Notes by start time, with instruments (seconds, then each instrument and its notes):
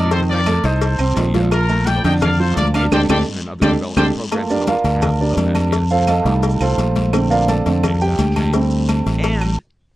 Already playing: fingered electric bass F2, trumpet section A#4 D5
0.11 grand piano D#3 D#4 D#5, trumpet section A4 C5, cowbell, low agogo, long guiro, maracas
0.29 trumpet section A#4 D5, high conga
0.46 grand piano A3 A4 A5, cowbell, high conga, low agogo, short guiro, claves, maracas
0.64 fingered electric bass C2, grand piano D#4 D#5 D#6, trumpet section A4 C5, cowbell, high conga, short guiro, maracas
0.81 cowbell, high conga, low agogo, long guiro, maracas
0.99 fingered electric bass C2, grand piano C4 C5 C6, high conga, low agogo, claves, maracas
1.16 fingered electric bass A#1, cowbell, high conga, low timbale, short guiro, maracas
1.34 grand piano F3 F4 F5, cowbell, high conga, short guiro, maracas
1.51 trumpet section F4 A#4, cowbell, high conga, low agogo, long guiro, claves, maracas
1.69 grand piano A3 A4 A5, high conga, low agogo, maracas
1.87 trumpet section D5 G5, cowbell, high conga, short guiro, maracas
2.04 fingered electric bass F2, grand piano D3 D4 D5, trumpet section D#5 G5, cowbell, high conga, low agogo, short guiro, maracas
2.22 trumpet section D5 F5, cowbell, high conga, low conga, low agogo, long guiro, claves, maracas
2.39 grand piano F3 F4 F5, trumpet section A4 C5, high conga
2.57 fingered electric bass D2, trumpet section A#4 D5, cowbell, high conga, low agogo, short guiro, maracas
2.74 grand piano D4 D5 D6, trumpet section D5 F5, cowbell, high conga, low agogo, short guiro, claves, maracas
2.92 fingered electric bass D2, grand piano D4 G4 A4, trumpet section C5 D5 G5, cowbell, high conga, high timbale, long guiro, claves, maracas
3.09 fingered electric bass D2, grand piano D4 G4 A4, trumpet section C5 D5 G5, cowbell, high conga, high timbale, long guiro, claves, maracas
3.62 fingered electric bass D2, grand piano D4 G4 A4, trumpet section C5 D5 G5, cowbell, high conga, high timbale, long guiro, claves, maracas
3.97 fingered electric bass D2, grand piano D4 G4 A4, trumpet section C5 D5 G5, cowbell, high conga, high timbale, long guiro, claves, maracas
4.32 grand piano A3 A#3 F4, cowbell, high conga, low agogo, claves, maracas
4.50 grand piano D4 G4 A#4 D5, high conga, low agogo, maracas
4.67 grand piano F4 A#4 D5 F5, cowbell, high conga, short guiro, maracas
4.84 fingered electric bass D2, cowbell, high conga, low agogo, short guiro, maracas
5.02 cowbell, high conga, low conga, low agogo, long guiro, claves, maracas
5.20 grand piano D4 G4 A#4 D5, high conga
5.37 fingered electric bass F2, cowbell, high conga, low agogo, short guiro, maracas
5.55 cowbell, high conga, low agogo, short guiro, claves, maracas
5.72 cowbell, high conga, low agogo, long guiro, maracas
5.90 grand piano F4 A4 C5 F5, high conga, maracas
6.07 grand piano A4 D#5 F5 A5, cowbell, high conga, low agogo, short guiro, claves, maracas
6.25 fingered electric bass C2, grand piano G3 A3 D#4, cowbell, short guiro, maracas
6.43 cowbell, high conga, low agogo, long guiro, maracas
6.60 fingered electric bass C2, grand piano F4 A4 C5 F5, high conga, low agogo, claves, maracas
6.78 fingered electric bass A#1, cowbell, high conga, short guiro, maracas
6.96 cowbell, high conga, short guiro, maracas
7.13 grand piano D3 A3 C4, cowbell, high conga, low agogo, long guiro, claves, maracas
7.30 grand piano F4 A#4 D5 F5, high conga, low agogo, maracas
7.48 grand piano A4 D5 F5 A5, cowbell, high conga, short guiro, maracas
7.66 fingered electric bass F2, grand piano D3 A3 C4, cowbell, high conga, low agogo, short guiro, maracas
7.83 cowbell, high conga, low conga, low agogo, long guiro, claves, maracas
8.01 grand piano G4 G5, high conga, maracas
8.19 fingered electric bass D2, cowbell, high conga, low agogo, short guiro, maracas
8.36 cowbell, high conga, low agogo, short guiro, claves, maracas
8.53 grand piano G3 A3 C4, cowbell, low agogo, long guiro, maracas
8.71 high conga, maracas
8.89 cowbell, high conga, low agogo, short guiro, claves, maracas
9.06 fingered electric bass A1, cowbell, high conga, short guiro, maracas
9.24 cowbell, high conga, low agogo, long guiro, maracas
9.41 high conga, low agogo, claves